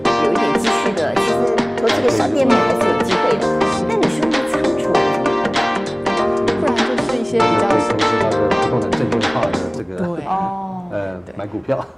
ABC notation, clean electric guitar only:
X:1
M:4/4
L:1/16
Q:"Swing 16ths" 1/4=98
K:Eblyd
V:1 name="Clean electric guitar"
z2 D B, z G, z G, z2 B, B, z D C z | z2 D B, z G, z G, z2 B, B, z D C z | z2 D B, z G, z G, z2 B, B, z D C z | z2 D B, z G, z G, z2 B, B, z D C z |]